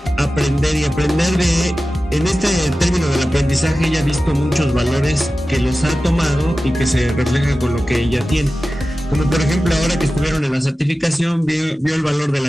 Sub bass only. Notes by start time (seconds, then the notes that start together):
0.06 C#2
0.41 C#2
1.44 C#2
1.78 C#2
2.29 G#1
2.64 F2
2.81 D#2
3.83 A#1
4.18 D#2
4.52 D#2
5.55 C2
5.89 C2
6.92 D#2
7.26 D#2
7.78 C#2
8.12 G#2
8.29 F1
9.32 C2
9.66 F1
10.01 F1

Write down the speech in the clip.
aprender y aprender de, en este término del aprendizaje, ella ha visto muchos valores que los ha tomado y que se reflejan con lo que ella tiene. Como por ejemplo, ahora que estuvieron en la certificación, vio, vio el valor de la